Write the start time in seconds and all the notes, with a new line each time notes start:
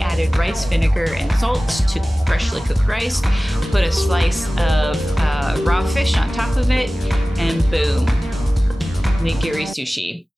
Already playing: G3
0.00 D2
0.10 F2, open hi-hat, tambourine
0.23 G2, closed hi-hat, shaker
0.34 A#2, kick, snare, clap, closed hi-hat, tambourine, shaker
0.48 G1 A#3, snare, closed hi-hat, shaker
0.57 A#2, open hi-hat, tambourine
0.72 kick, closed hi-hat, shaker
0.82 G1 G2, kick, closed hi-hat, tambourine, shaker
0.96 F2, cross-stick, shaker
1.06 F2, snare, open hi-hat, tambourine
1.20 G1 G2, snare, closed hi-hat, shaker
1.30 G3, kick, snare, clap, closed hi-hat, tambourine, shaker
1.44 F2, shaker
1.54 G1 A#2, snare, open hi-hat, tambourine
1.69 G2, cross-stick, snare, closed hi-hat, shaker
1.79 G3, kick, closed hi-hat, tambourine, shaker
1.92 D2, snare, closed hi-hat, shaker
2.03 F2, open hi-hat, tambourine
2.17 G2, closed hi-hat, shaker
2.27 A#2, kick, snare, clap, closed hi-hat, tambourine, shaker
2.41 D2 A#3, clap, closed hi-hat, shaker
2.52 A#2, open hi-hat, tambourine
2.65 kick, snare, closed hi-hat, shaker
2.75 G1 G2 G3 A#3 D4 A#4, kick, closed hi-hat, tambourine, shaker
2.90 F2, cross-stick, shaker
3.00 F2, open hi-hat, tambourine
3.14 G1 G2, closed hi-hat, shaker
3.24 G3, kick, snare, clap, closed hi-hat, tambourine, shaker
3.38 F2, shaker
3.48 G1 A#2, open hi-hat, tambourine
3.62 cross-stick, snare, closed hi-hat, shaker
3.72 G3, kick, closed hi-hat, tambourine, shaker
3.86 D2, shaker
3.97 F2 G4, open hi-hat, tambourine
4.11 G2 G4, closed hi-hat, shaker
4.21 A#2, kick, snare, clap, closed hi-hat, tambourine, shaker
4.35 G1 A#3, snare, closed hi-hat, shaker
4.45 A#2, open hi-hat, tambourine
4.59 G2 C5, kick, snare, closed hi-hat, shaker
4.69 G1 G2, kick, closed hi-hat, tambourine, shaker
4.83 F2, cross-stick, shaker
4.94 F2, snare, open hi-hat, tambourine
5.07 G1 G2, snare, closed hi-hat, shaker
5.18 G3, kick, snare, clap, closed hi-hat, tambourine, shaker
5.32 F2, shaker
5.42 G1 A#2, open hi-hat, tambourine
5.56 G4, cross-stick, snare, closed hi-hat, shaker
5.66 G3 G4, kick, closed hi-hat, tambourine, shaker
5.80 D2, snare, shaker
5.90 F2, open hi-hat, tambourine
6.04 G2, closed hi-hat, shaker
6.14 A#2, kick, snare, clap, closed hi-hat, tambourine, shaker
6.28 G1 A#3, clap, closed hi-hat, shaker
6.39 A#2, open hi-hat, tambourine
6.53 G2, kick, closed hi-hat, shaker
6.63 G1 G2, kick, closed hi-hat, tambourine, shaker
6.77 F2, cross-stick, shaker
6.87 F2, open hi-hat, tambourine
7.00 G1 G2, closed hi-hat, shaker
7.11 G3, kick, snare, clap, closed hi-hat, tambourine, shaker
7.25 F2, shaker
7.35 G1 A#2, open hi-hat, tambourine
7.49 cross-stick, snare, closed hi-hat, shaker
7.60 G3, kick, closed hi-hat, tambourine, shaker
7.73 D2, snare, shaker
7.84 F2, open hi-hat, tambourine
7.98 G2, closed hi-hat, shaker
8.08 A#2, kick, snare, clap, closed hi-hat, tambourine, shaker
8.22 G1 A#3, snare, closed hi-hat, shaker
8.32 A#2, open hi-hat, tambourine
8.46 G2, kick, closed hi-hat, shaker
8.56 G1 G2, kick, closed hi-hat, tambourine, shaker
8.70 F2, cross-stick, shaker
8.80 F2, snare, open hi-hat, tambourine
8.94 G1 G2, snare, closed hi-hat, shaker
9.05 G3, kick, snare, clap, closed hi-hat, tambourine, shaker
9.19 F2, closed hi-hat, shaker
9.29 G1 A#2, open hi-hat, tambourine
9.43 cross-stick, snare, closed hi-hat, shaker
9.53 G3, snare, closed hi-hat, tambourine, shaker
9.67 snare, closed hi-hat, shaker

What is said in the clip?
added rice vinegar and salt to freshly cooked rice, put a slice of uh, raw fish on top of it, and boom, nigiri sushi.